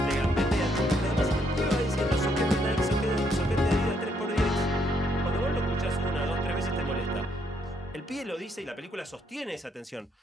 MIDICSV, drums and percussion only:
0, 0, Header, 1, 2, 480
1, 0, Start_track
1, 0, Key_signature, 6, "major"
1, 0, Tempo, 401338
1, 609, Time_signature, 4, 2, 24, 8
1, 11492, End_track
2, 0, Start_track
2, 0, Title_t, "Drums"
2, 135, Note_on_c, 9, 39, 85
2, 135, Note_on_c, 9, 54, 82
2, 255, Note_off_c, 9, 39, 0
2, 255, Note_off_c, 9, 54, 0
2, 290, Note_on_c, 9, 43, 110
2, 409, Note_off_c, 9, 43, 0
2, 447, Note_on_c, 9, 54, 59
2, 453, Note_on_c, 9, 38, 83
2, 566, Note_off_c, 9, 54, 0
2, 573, Note_off_c, 9, 38, 0
2, 613, Note_on_c, 9, 54, 88
2, 615, Note_on_c, 9, 36, 108
2, 617, Note_on_c, 9, 49, 96
2, 733, Note_off_c, 9, 54, 0
2, 734, Note_off_c, 9, 36, 0
2, 736, Note_off_c, 9, 49, 0
2, 912, Note_on_c, 9, 39, 83
2, 912, Note_on_c, 9, 54, 60
2, 919, Note_on_c, 9, 51, 69
2, 1032, Note_off_c, 9, 39, 0
2, 1032, Note_off_c, 9, 54, 0
2, 1038, Note_off_c, 9, 51, 0
2, 1081, Note_on_c, 9, 39, 94
2, 1081, Note_on_c, 9, 54, 100
2, 1093, Note_on_c, 9, 36, 91
2, 1095, Note_on_c, 9, 38, 119
2, 1096, Note_on_c, 9, 51, 84
2, 1201, Note_off_c, 9, 39, 0
2, 1201, Note_off_c, 9, 54, 0
2, 1213, Note_off_c, 9, 36, 0
2, 1214, Note_off_c, 9, 38, 0
2, 1216, Note_off_c, 9, 51, 0
2, 1399, Note_on_c, 9, 54, 53
2, 1409, Note_on_c, 9, 36, 110
2, 1410, Note_on_c, 9, 51, 73
2, 1518, Note_off_c, 9, 54, 0
2, 1529, Note_off_c, 9, 36, 0
2, 1530, Note_off_c, 9, 51, 0
2, 1561, Note_on_c, 9, 54, 77
2, 1568, Note_on_c, 9, 36, 97
2, 1570, Note_on_c, 9, 51, 77
2, 1681, Note_off_c, 9, 54, 0
2, 1688, Note_off_c, 9, 36, 0
2, 1690, Note_off_c, 9, 51, 0
2, 1881, Note_on_c, 9, 54, 71
2, 1882, Note_on_c, 9, 51, 63
2, 2001, Note_off_c, 9, 54, 0
2, 2002, Note_off_c, 9, 51, 0
2, 2049, Note_on_c, 9, 39, 88
2, 2049, Note_on_c, 9, 54, 91
2, 2050, Note_on_c, 9, 38, 112
2, 2051, Note_on_c, 9, 51, 82
2, 2168, Note_off_c, 9, 39, 0
2, 2168, Note_off_c, 9, 54, 0
2, 2169, Note_off_c, 9, 38, 0
2, 2171, Note_off_c, 9, 51, 0
2, 2362, Note_on_c, 9, 54, 59
2, 2365, Note_on_c, 9, 51, 49
2, 2366, Note_on_c, 9, 38, 36
2, 2452, Note_off_c, 9, 38, 0
2, 2452, Note_on_c, 9, 38, 30
2, 2481, Note_off_c, 9, 54, 0
2, 2484, Note_off_c, 9, 51, 0
2, 2531, Note_on_c, 9, 36, 99
2, 2533, Note_on_c, 9, 54, 82
2, 2534, Note_on_c, 9, 51, 85
2, 2572, Note_off_c, 9, 38, 0
2, 2650, Note_off_c, 9, 36, 0
2, 2652, Note_off_c, 9, 54, 0
2, 2654, Note_off_c, 9, 51, 0
2, 2834, Note_on_c, 9, 51, 64
2, 2837, Note_on_c, 9, 39, 89
2, 2837, Note_on_c, 9, 54, 66
2, 2954, Note_off_c, 9, 51, 0
2, 2957, Note_off_c, 9, 39, 0
2, 2957, Note_off_c, 9, 54, 0
2, 3005, Note_on_c, 9, 38, 119
2, 3005, Note_on_c, 9, 39, 101
2, 3005, Note_on_c, 9, 54, 110
2, 3006, Note_on_c, 9, 36, 89
2, 3007, Note_on_c, 9, 51, 81
2, 3125, Note_off_c, 9, 38, 0
2, 3125, Note_off_c, 9, 39, 0
2, 3125, Note_off_c, 9, 54, 0
2, 3126, Note_off_c, 9, 36, 0
2, 3126, Note_off_c, 9, 51, 0
2, 3318, Note_on_c, 9, 54, 53
2, 3320, Note_on_c, 9, 51, 64
2, 3322, Note_on_c, 9, 36, 109
2, 3438, Note_off_c, 9, 54, 0
2, 3440, Note_off_c, 9, 51, 0
2, 3442, Note_off_c, 9, 36, 0
2, 3478, Note_on_c, 9, 54, 81
2, 3483, Note_on_c, 9, 36, 111
2, 3490, Note_on_c, 9, 51, 68
2, 3598, Note_off_c, 9, 54, 0
2, 3603, Note_off_c, 9, 36, 0
2, 3609, Note_off_c, 9, 51, 0
2, 3797, Note_on_c, 9, 54, 67
2, 3799, Note_on_c, 9, 51, 68
2, 3917, Note_off_c, 9, 54, 0
2, 3919, Note_off_c, 9, 51, 0
2, 3962, Note_on_c, 9, 39, 91
2, 3962, Note_on_c, 9, 54, 91
2, 3968, Note_on_c, 9, 38, 62
2, 4082, Note_off_c, 9, 39, 0
2, 4082, Note_off_c, 9, 54, 0
2, 4087, Note_off_c, 9, 38, 0
2, 4126, Note_on_c, 9, 45, 77
2, 4245, Note_off_c, 9, 45, 0
2, 4275, Note_on_c, 9, 54, 53
2, 4281, Note_on_c, 9, 43, 105
2, 4394, Note_off_c, 9, 54, 0
2, 4400, Note_off_c, 9, 43, 0
2, 4444, Note_on_c, 9, 36, 100
2, 4444, Note_on_c, 9, 39, 88
2, 4445, Note_on_c, 9, 38, 86
2, 4563, Note_off_c, 9, 39, 0
2, 4564, Note_off_c, 9, 36, 0
2, 4564, Note_off_c, 9, 38, 0
2, 5233, Note_on_c, 9, 49, 93
2, 5239, Note_on_c, 9, 36, 119
2, 5240, Note_on_c, 9, 39, 69
2, 5353, Note_off_c, 9, 49, 0
2, 5358, Note_off_c, 9, 36, 0
2, 5360, Note_off_c, 9, 39, 0
2, 11492, End_track
0, 0, End_of_file